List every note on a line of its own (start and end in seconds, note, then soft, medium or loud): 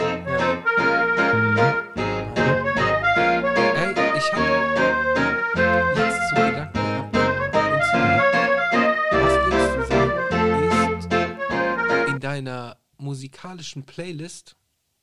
0.00 0.54 F2 medium
0.00 0.10 F3 medium
0.00 0.10 C4 medium
0.00 0.11 D#4 medium
0.00 0.11 A4 medium
0.26 0.39 C#5 medium
0.37 0.49 F3 medium
0.37 0.49 C4 medium
0.37 0.49 D#4 medium
0.37 0.49 A4 medium
0.37 0.51 C5 medium
0.65 1.79 A#4 medium
0.77 1.73 A#1 medium
0.77 0.99 F3 medium
0.77 0.99 G#3 medium
0.77 0.99 C#4 medium
0.77 0.99 F4 medium
0.77 0.99 A#4 medium
1.17 1.28 F3 medium
1.17 1.28 G#3 medium
1.17 1.29 C#4 medium
1.17 1.29 F4 medium
1.17 1.29 A#4 medium
1.56 1.68 F3 medium
1.56 1.68 G#3 medium
1.56 1.68 C#4 medium
1.56 1.69 F4 medium
1.56 1.69 A#4 medium
1.96 2.28 G#1 medium
1.96 2.18 D#3 medium
1.96 2.18 F#3 medium
1.96 2.18 C4 medium
1.96 2.19 D#4 medium
1.96 2.19 G#4 medium
2.36 2.70 F#1 medium
2.36 2.48 D#3 medium
2.36 2.48 F#3 medium
2.36 2.48 C4 medium
2.36 2.48 D#4 medium
2.36 2.48 G#4 medium
2.36 2.61 C5 medium
2.64 2.77 C#5 medium
2.75 3.10 G#1 medium
2.75 2.88 D#3 medium
2.75 2.88 F#3 medium
2.75 2.88 C4 medium
2.75 2.88 D#4 medium
2.75 2.88 G#4 medium
2.75 3.01 D#5 medium
3.02 3.39 F5 loud
3.16 4.12 A#1 medium
3.16 3.38 F3 medium
3.16 3.38 G#3 medium
3.16 3.38 C#4 medium
3.16 3.38 F4 medium
3.16 3.38 A#4 medium
3.43 3.83 C#5 loud
3.56 3.67 F3 medium
3.56 3.68 G#3 medium
3.56 3.68 C#4 medium
3.56 3.68 F4 medium
3.56 3.68 A#4 medium
3.83 3.90 F5 medium
3.97 4.08 F3 medium
3.97 4.08 G#3 medium
3.97 4.08 C#4 medium
3.97 4.08 F4 medium
3.97 4.08 A#4 medium
3.97 4.34 D#5 medium
4.35 5.31 D#2 medium
4.35 4.57 D#3 medium
4.35 4.57 F#3 medium
4.35 4.57 C#4 medium
4.35 4.57 D#4 medium
4.35 4.58 A#4 medium
4.35 4.78 C#5 loud
4.75 4.87 D#3 medium
4.75 4.87 F#3 medium
4.75 4.87 C#4 medium
4.75 4.87 D#4 medium
4.75 4.87 A#4 medium
4.75 5.17 C5 medium
5.15 5.26 D#3 medium
5.15 5.27 F#3 medium
5.15 5.27 C#4 medium
5.15 5.27 D#4 medium
5.15 5.27 A#4 medium
5.15 5.53 A#4 medium
5.54 5.86 F2 medium
5.54 5.76 F3 medium
5.54 5.76 A3 medium
5.54 5.77 C4 medium
5.54 5.77 F4 medium
5.54 5.77 A4 medium
5.54 5.93 C5 medium
5.95 6.28 F2 medium
5.95 6.06 F3 medium
5.95 6.06 A3 medium
5.95 6.07 C4 medium
5.95 6.07 F4 medium
5.95 6.07 A4 medium
5.95 6.56 F5 medium
6.34 6.68 F#2 medium
6.34 6.46 F3 medium
6.34 6.46 A3 medium
6.34 6.46 C4 medium
6.34 6.46 F4 medium
6.34 6.46 A4 medium
6.74 7.06 G#2 medium
6.74 6.96 G#3 medium
6.74 6.96 C4 medium
6.74 6.96 D#4 medium
6.74 6.96 A#4 medium
7.13 7.47 F#1 medium
7.13 7.25 G#3 medium
7.13 7.25 C4 medium
7.13 7.26 D#4 medium
7.13 7.26 A#4 medium
7.13 7.40 C5 medium
7.39 7.46 C#5 medium
7.54 7.88 G#1 medium
7.54 7.65 G#3 medium
7.54 7.65 C4 medium
7.54 7.65 D#4 medium
7.54 7.65 A#4 medium
7.54 7.79 D#5 medium
7.79 8.19 F5 medium
7.92 8.88 A#1 medium
7.92 8.14 F3 medium
7.92 8.14 A#3 medium
7.92 8.14 C#4 medium
7.92 8.15 F4 medium
7.92 8.15 C5 medium
8.17 8.58 C#5 loud
8.33 8.44 F3 medium
8.33 8.44 A#3 medium
8.33 8.44 C#4 medium
8.33 8.44 F4 medium
8.33 8.44 C5 medium
8.57 8.73 F5 medium
8.73 8.84 F3 medium
8.73 8.84 A#3 medium
8.73 8.84 C#4 medium
8.73 8.84 F4 medium
8.73 8.84 C5 medium
8.73 9.13 D#5 medium
9.11 10.07 C2 medium
9.11 9.33 C3 medium
9.11 9.33 G3 medium
9.11 9.34 A#3 medium
9.11 9.34 E4 medium
9.11 9.34 G4 medium
9.11 9.49 D5 medium
9.51 9.63 C3 medium
9.51 9.63 G3 medium
9.51 9.63 A#3 medium
9.51 9.63 E4 medium
9.51 9.63 G4 medium
9.51 9.77 C5 medium
9.77 9.84 A#4 medium
9.90 10.02 C3 medium
9.90 10.02 G3 medium
9.90 10.02 A#3 medium
9.90 10.02 E4 medium
9.90 10.02 G4 medium
9.90 10.17 D5 medium
10.16 10.30 C5 medium
10.30 11.25 F2 medium
10.30 10.52 F3 medium
10.30 10.52 A3 medium
10.30 10.52 C4 medium
10.30 10.52 F4 medium
10.30 10.53 A4 medium
10.30 10.92 A4 medium
10.70 10.81 F3 medium
10.70 10.82 A3 medium
10.70 10.82 C4 medium
10.70 10.82 F4 medium
10.70 10.82 A4 medium
11.10 11.21 F3 medium
11.10 11.21 A3 medium
11.10 11.22 C4 medium
11.10 11.22 F4 medium
11.10 11.22 A4 medium
11.38 11.51 C#5 medium
11.49 12.18 A#1 medium
11.49 11.71 F3 medium
11.49 11.71 G#3 medium
11.49 11.71 C#4 medium
11.49 11.71 F4 soft
11.49 11.71 A#4 medium
11.49 11.74 C5 medium
11.76 12.12 A#4 medium
11.88 12.00 F3 medium
11.88 12.00 G#3 medium
11.88 12.00 C#4 medium
11.88 12.00 F4 medium
11.88 12.01 A#4 medium